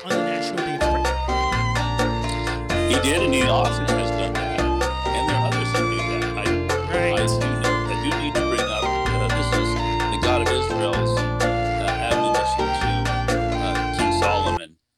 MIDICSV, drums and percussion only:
0, 0, Header, 1, 2, 480
1, 0, Start_track
1, 0, Key_signature, -2, "major"
1, 0, Tempo, 470588
1, 111, Time_signature, 4, 2, 24, 8
1, 14864, End_track
2, 0, Start_track
2, 0, Title_t, "Drums"
2, 106, Note_on_c, 9, 56, 114
2, 113, Note_on_c, 9, 74, 74
2, 114, Note_on_c, 9, 70, 89
2, 208, Note_off_c, 9, 56, 0
2, 215, Note_off_c, 9, 74, 0
2, 216, Note_off_c, 9, 70, 0
2, 354, Note_on_c, 9, 70, 28
2, 456, Note_off_c, 9, 70, 0
2, 587, Note_on_c, 9, 56, 70
2, 597, Note_on_c, 9, 73, 75
2, 602, Note_on_c, 9, 70, 28
2, 689, Note_off_c, 9, 56, 0
2, 699, Note_off_c, 9, 73, 0
2, 704, Note_off_c, 9, 70, 0
2, 824, Note_on_c, 9, 56, 74
2, 837, Note_on_c, 9, 73, 71
2, 840, Note_on_c, 9, 70, 75
2, 926, Note_off_c, 9, 56, 0
2, 939, Note_off_c, 9, 73, 0
2, 942, Note_off_c, 9, 70, 0
2, 1068, Note_on_c, 9, 56, 106
2, 1076, Note_on_c, 9, 70, 84
2, 1084, Note_on_c, 9, 74, 69
2, 1170, Note_off_c, 9, 56, 0
2, 1178, Note_off_c, 9, 70, 0
2, 1186, Note_off_c, 9, 74, 0
2, 1316, Note_on_c, 9, 70, 29
2, 1418, Note_off_c, 9, 70, 0
2, 1554, Note_on_c, 9, 56, 75
2, 1555, Note_on_c, 9, 70, 31
2, 1562, Note_on_c, 9, 73, 67
2, 1656, Note_off_c, 9, 56, 0
2, 1657, Note_off_c, 9, 70, 0
2, 1664, Note_off_c, 9, 73, 0
2, 1790, Note_on_c, 9, 56, 73
2, 1792, Note_on_c, 9, 70, 73
2, 1805, Note_on_c, 9, 73, 73
2, 1892, Note_off_c, 9, 56, 0
2, 1894, Note_off_c, 9, 70, 0
2, 1907, Note_off_c, 9, 73, 0
2, 2027, Note_on_c, 9, 70, 85
2, 2032, Note_on_c, 9, 56, 107
2, 2042, Note_on_c, 9, 74, 74
2, 2129, Note_off_c, 9, 70, 0
2, 2134, Note_off_c, 9, 56, 0
2, 2144, Note_off_c, 9, 74, 0
2, 2264, Note_on_c, 9, 70, 30
2, 2366, Note_off_c, 9, 70, 0
2, 2514, Note_on_c, 9, 70, 29
2, 2519, Note_on_c, 9, 56, 73
2, 2522, Note_on_c, 9, 73, 70
2, 2616, Note_off_c, 9, 70, 0
2, 2621, Note_off_c, 9, 56, 0
2, 2624, Note_off_c, 9, 73, 0
2, 2747, Note_on_c, 9, 70, 70
2, 2755, Note_on_c, 9, 56, 70
2, 2759, Note_on_c, 9, 73, 70
2, 2849, Note_off_c, 9, 70, 0
2, 2857, Note_off_c, 9, 56, 0
2, 2861, Note_off_c, 9, 73, 0
2, 2989, Note_on_c, 9, 70, 86
2, 2992, Note_on_c, 9, 56, 113
2, 2993, Note_on_c, 9, 74, 67
2, 3091, Note_off_c, 9, 70, 0
2, 3094, Note_off_c, 9, 56, 0
2, 3095, Note_off_c, 9, 74, 0
2, 3229, Note_on_c, 9, 70, 29
2, 3331, Note_off_c, 9, 70, 0
2, 3476, Note_on_c, 9, 70, 28
2, 3480, Note_on_c, 9, 56, 74
2, 3483, Note_on_c, 9, 73, 76
2, 3578, Note_off_c, 9, 70, 0
2, 3582, Note_off_c, 9, 56, 0
2, 3585, Note_off_c, 9, 73, 0
2, 3715, Note_on_c, 9, 70, 70
2, 3722, Note_on_c, 9, 73, 73
2, 3817, Note_off_c, 9, 70, 0
2, 3824, Note_off_c, 9, 73, 0
2, 3957, Note_on_c, 9, 70, 88
2, 3961, Note_on_c, 9, 56, 113
2, 3963, Note_on_c, 9, 74, 71
2, 4060, Note_off_c, 9, 70, 0
2, 4063, Note_off_c, 9, 56, 0
2, 4065, Note_off_c, 9, 74, 0
2, 4202, Note_on_c, 9, 70, 30
2, 4304, Note_off_c, 9, 70, 0
2, 4438, Note_on_c, 9, 56, 74
2, 4439, Note_on_c, 9, 73, 72
2, 4445, Note_on_c, 9, 70, 29
2, 4540, Note_off_c, 9, 56, 0
2, 4541, Note_off_c, 9, 73, 0
2, 4547, Note_off_c, 9, 70, 0
2, 4675, Note_on_c, 9, 56, 67
2, 4677, Note_on_c, 9, 70, 73
2, 4683, Note_on_c, 9, 73, 70
2, 4777, Note_off_c, 9, 56, 0
2, 4779, Note_off_c, 9, 70, 0
2, 4785, Note_off_c, 9, 73, 0
2, 4906, Note_on_c, 9, 56, 102
2, 4918, Note_on_c, 9, 70, 89
2, 4923, Note_on_c, 9, 74, 73
2, 5008, Note_off_c, 9, 56, 0
2, 5020, Note_off_c, 9, 70, 0
2, 5025, Note_off_c, 9, 74, 0
2, 5159, Note_on_c, 9, 70, 30
2, 5261, Note_off_c, 9, 70, 0
2, 5391, Note_on_c, 9, 56, 73
2, 5395, Note_on_c, 9, 73, 72
2, 5396, Note_on_c, 9, 70, 29
2, 5493, Note_off_c, 9, 56, 0
2, 5497, Note_off_c, 9, 73, 0
2, 5498, Note_off_c, 9, 70, 0
2, 5627, Note_on_c, 9, 56, 70
2, 5634, Note_on_c, 9, 70, 68
2, 5637, Note_on_c, 9, 73, 68
2, 5729, Note_off_c, 9, 56, 0
2, 5736, Note_off_c, 9, 70, 0
2, 5739, Note_off_c, 9, 73, 0
2, 5860, Note_on_c, 9, 56, 106
2, 5871, Note_on_c, 9, 70, 86
2, 5876, Note_on_c, 9, 74, 73
2, 5962, Note_off_c, 9, 56, 0
2, 5973, Note_off_c, 9, 70, 0
2, 5978, Note_off_c, 9, 74, 0
2, 6107, Note_on_c, 9, 70, 31
2, 6209, Note_off_c, 9, 70, 0
2, 6341, Note_on_c, 9, 56, 74
2, 6348, Note_on_c, 9, 70, 27
2, 6348, Note_on_c, 9, 73, 72
2, 6443, Note_off_c, 9, 56, 0
2, 6450, Note_off_c, 9, 70, 0
2, 6450, Note_off_c, 9, 73, 0
2, 6584, Note_on_c, 9, 56, 70
2, 6587, Note_on_c, 9, 70, 75
2, 6587, Note_on_c, 9, 73, 70
2, 6686, Note_off_c, 9, 56, 0
2, 6689, Note_off_c, 9, 70, 0
2, 6689, Note_off_c, 9, 73, 0
2, 6828, Note_on_c, 9, 56, 104
2, 6828, Note_on_c, 9, 70, 87
2, 6833, Note_on_c, 9, 74, 67
2, 6930, Note_off_c, 9, 56, 0
2, 6930, Note_off_c, 9, 70, 0
2, 6935, Note_off_c, 9, 74, 0
2, 7071, Note_on_c, 9, 70, 29
2, 7173, Note_off_c, 9, 70, 0
2, 7311, Note_on_c, 9, 73, 69
2, 7313, Note_on_c, 9, 70, 30
2, 7315, Note_on_c, 9, 56, 75
2, 7413, Note_off_c, 9, 73, 0
2, 7415, Note_off_c, 9, 70, 0
2, 7417, Note_off_c, 9, 56, 0
2, 7552, Note_on_c, 9, 73, 69
2, 7554, Note_on_c, 9, 70, 69
2, 7654, Note_off_c, 9, 73, 0
2, 7656, Note_off_c, 9, 70, 0
2, 7793, Note_on_c, 9, 56, 113
2, 7796, Note_on_c, 9, 70, 92
2, 7801, Note_on_c, 9, 74, 71
2, 7895, Note_off_c, 9, 56, 0
2, 7898, Note_off_c, 9, 70, 0
2, 7903, Note_off_c, 9, 74, 0
2, 8037, Note_on_c, 9, 70, 30
2, 8139, Note_off_c, 9, 70, 0
2, 8278, Note_on_c, 9, 56, 71
2, 8281, Note_on_c, 9, 70, 29
2, 8282, Note_on_c, 9, 73, 74
2, 8380, Note_off_c, 9, 56, 0
2, 8383, Note_off_c, 9, 70, 0
2, 8384, Note_off_c, 9, 73, 0
2, 8518, Note_on_c, 9, 56, 72
2, 8521, Note_on_c, 9, 70, 77
2, 8523, Note_on_c, 9, 73, 68
2, 8620, Note_off_c, 9, 56, 0
2, 8623, Note_off_c, 9, 70, 0
2, 8625, Note_off_c, 9, 73, 0
2, 8753, Note_on_c, 9, 70, 89
2, 8757, Note_on_c, 9, 56, 108
2, 8855, Note_off_c, 9, 70, 0
2, 8859, Note_off_c, 9, 56, 0
2, 9002, Note_on_c, 9, 70, 30
2, 9104, Note_off_c, 9, 70, 0
2, 9241, Note_on_c, 9, 56, 73
2, 9243, Note_on_c, 9, 70, 29
2, 9245, Note_on_c, 9, 73, 72
2, 9343, Note_off_c, 9, 56, 0
2, 9345, Note_off_c, 9, 70, 0
2, 9347, Note_off_c, 9, 73, 0
2, 9479, Note_on_c, 9, 70, 66
2, 9483, Note_on_c, 9, 56, 72
2, 9484, Note_on_c, 9, 73, 70
2, 9581, Note_off_c, 9, 70, 0
2, 9585, Note_off_c, 9, 56, 0
2, 9586, Note_off_c, 9, 73, 0
2, 9715, Note_on_c, 9, 56, 113
2, 9721, Note_on_c, 9, 74, 75
2, 9724, Note_on_c, 9, 70, 87
2, 9817, Note_off_c, 9, 56, 0
2, 9823, Note_off_c, 9, 74, 0
2, 9826, Note_off_c, 9, 70, 0
2, 9969, Note_on_c, 9, 70, 29
2, 10071, Note_off_c, 9, 70, 0
2, 10198, Note_on_c, 9, 56, 73
2, 10204, Note_on_c, 9, 70, 29
2, 10204, Note_on_c, 9, 73, 71
2, 10300, Note_off_c, 9, 56, 0
2, 10306, Note_off_c, 9, 70, 0
2, 10306, Note_off_c, 9, 73, 0
2, 10434, Note_on_c, 9, 56, 71
2, 10440, Note_on_c, 9, 70, 70
2, 10442, Note_on_c, 9, 73, 75
2, 10536, Note_off_c, 9, 56, 0
2, 10542, Note_off_c, 9, 70, 0
2, 10544, Note_off_c, 9, 73, 0
2, 10671, Note_on_c, 9, 56, 107
2, 10671, Note_on_c, 9, 70, 89
2, 10773, Note_off_c, 9, 56, 0
2, 10773, Note_off_c, 9, 70, 0
2, 10916, Note_on_c, 9, 70, 30
2, 11018, Note_off_c, 9, 70, 0
2, 11151, Note_on_c, 9, 56, 70
2, 11158, Note_on_c, 9, 70, 29
2, 11163, Note_on_c, 9, 73, 70
2, 11253, Note_off_c, 9, 56, 0
2, 11260, Note_off_c, 9, 70, 0
2, 11265, Note_off_c, 9, 73, 0
2, 11398, Note_on_c, 9, 73, 68
2, 11400, Note_on_c, 9, 70, 72
2, 11500, Note_off_c, 9, 73, 0
2, 11502, Note_off_c, 9, 70, 0
2, 11632, Note_on_c, 9, 70, 92
2, 11633, Note_on_c, 9, 56, 109
2, 11644, Note_on_c, 9, 74, 75
2, 11734, Note_off_c, 9, 70, 0
2, 11735, Note_off_c, 9, 56, 0
2, 11746, Note_off_c, 9, 74, 0
2, 11883, Note_on_c, 9, 70, 31
2, 11985, Note_off_c, 9, 70, 0
2, 12117, Note_on_c, 9, 73, 73
2, 12119, Note_on_c, 9, 56, 73
2, 12120, Note_on_c, 9, 70, 30
2, 12219, Note_off_c, 9, 73, 0
2, 12221, Note_off_c, 9, 56, 0
2, 12222, Note_off_c, 9, 70, 0
2, 12355, Note_on_c, 9, 56, 71
2, 12359, Note_on_c, 9, 70, 73
2, 12361, Note_on_c, 9, 73, 72
2, 12457, Note_off_c, 9, 56, 0
2, 12461, Note_off_c, 9, 70, 0
2, 12463, Note_off_c, 9, 73, 0
2, 12591, Note_on_c, 9, 70, 89
2, 12593, Note_on_c, 9, 56, 110
2, 12599, Note_on_c, 9, 74, 71
2, 12693, Note_off_c, 9, 70, 0
2, 12695, Note_off_c, 9, 56, 0
2, 12701, Note_off_c, 9, 74, 0
2, 12840, Note_on_c, 9, 70, 31
2, 12942, Note_off_c, 9, 70, 0
2, 13070, Note_on_c, 9, 56, 75
2, 13076, Note_on_c, 9, 70, 29
2, 13080, Note_on_c, 9, 73, 69
2, 13172, Note_off_c, 9, 56, 0
2, 13178, Note_off_c, 9, 70, 0
2, 13182, Note_off_c, 9, 73, 0
2, 13314, Note_on_c, 9, 73, 68
2, 13316, Note_on_c, 9, 56, 74
2, 13320, Note_on_c, 9, 70, 71
2, 13416, Note_off_c, 9, 73, 0
2, 13418, Note_off_c, 9, 56, 0
2, 13422, Note_off_c, 9, 70, 0
2, 13549, Note_on_c, 9, 56, 115
2, 13558, Note_on_c, 9, 70, 85
2, 13559, Note_on_c, 9, 74, 75
2, 13651, Note_off_c, 9, 56, 0
2, 13660, Note_off_c, 9, 70, 0
2, 13661, Note_off_c, 9, 74, 0
2, 13795, Note_on_c, 9, 70, 30
2, 13897, Note_off_c, 9, 70, 0
2, 14028, Note_on_c, 9, 56, 75
2, 14036, Note_on_c, 9, 70, 30
2, 14036, Note_on_c, 9, 73, 70
2, 14130, Note_off_c, 9, 56, 0
2, 14138, Note_off_c, 9, 70, 0
2, 14138, Note_off_c, 9, 73, 0
2, 14266, Note_on_c, 9, 56, 67
2, 14273, Note_on_c, 9, 70, 74
2, 14274, Note_on_c, 9, 73, 74
2, 14368, Note_off_c, 9, 56, 0
2, 14375, Note_off_c, 9, 70, 0
2, 14376, Note_off_c, 9, 73, 0
2, 14505, Note_on_c, 9, 56, 111
2, 14509, Note_on_c, 9, 74, 73
2, 14515, Note_on_c, 9, 70, 88
2, 14607, Note_off_c, 9, 56, 0
2, 14611, Note_off_c, 9, 74, 0
2, 14617, Note_off_c, 9, 70, 0
2, 14761, Note_on_c, 9, 70, 30
2, 14863, Note_off_c, 9, 70, 0
2, 14864, End_track
0, 0, End_of_file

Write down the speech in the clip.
on the National Day of Prayer. He did, and he often has done that, and there are others that do that. I Right. I do need I do need to bring up uh, this is the God of Israel's uh, admonition to uh, King Solomon